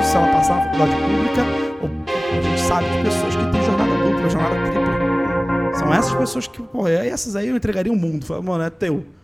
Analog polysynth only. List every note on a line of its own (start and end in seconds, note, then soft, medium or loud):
0.00 0.56 C#4 medium
0.00 0.56 D#4 medium
0.00 0.56 G4 medium
0.00 0.56 A#4 medium
0.00 0.56 C#5 medium
0.73 0.82 C#4 medium
0.73 0.82 D#4 medium
0.73 0.82 G4 medium
0.73 0.83 A#4 medium
0.73 0.83 C#5 loud
0.85 1.60 C#4 loud
0.85 1.60 D#4 medium
0.85 1.60 G4 medium
0.85 1.60 A#4 medium
0.85 1.60 C#5 loud
2.07 2.35 F4 medium
2.07 2.35 G4 medium
2.07 2.35 G#4 medium
2.07 2.36 C5 loud
2.43 2.72 F4 loud
2.43 2.72 G4 medium
2.43 2.72 G#4 medium
2.43 2.72 C5 loud
2.80 2.99 F4 medium
2.80 2.99 G4 medium
2.80 2.99 G#4 medium
2.80 2.99 C5 loud
3.05 3.42 F4 medium
3.05 3.42 G4 medium
3.05 3.42 G#4 medium
3.05 3.42 D#5 loud
3.53 3.72 F4 medium
3.53 3.72 G4 medium
3.53 3.72 G#4 medium
3.53 3.72 C5 loud
3.78 4.27 C#4 medium
3.78 4.27 F4 medium
3.78 4.27 A#4 medium
3.78 4.27 C5 loud
4.39 4.67 C#4 medium
4.39 4.67 F4 medium
4.39 4.67 A#4 medium
4.39 4.67 C5 loud
4.75 4.94 C#4 loud
4.75 4.94 F4 medium
4.75 4.94 A#4 medium
4.75 4.94 C5 loud
5.00 5.37 C#4 medium
5.00 5.37 F4 medium
5.00 5.37 A#4 medium
5.00 5.38 C5 loud
5.48 5.67 C#4 medium
5.48 5.67 F4 medium
5.48 5.68 A#4 medium
5.48 5.68 C5 loud
5.73 5.92 C#4 medium
5.73 5.92 F4 medium
5.73 5.92 A#4 medium
5.73 5.92 C#5 loud
5.97 6.20 F4 medium
5.97 6.20 G4 medium
5.97 6.20 G#4 medium
5.97 6.20 C5 loud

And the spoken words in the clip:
isso se ela passar na faculdade pública, ou a gente sabe de pessoas que têm jornada dupla, jornada tripla. São essas pessoas que, pô, essas aí eu entregaria o mundo. Fala, Mano, é teu.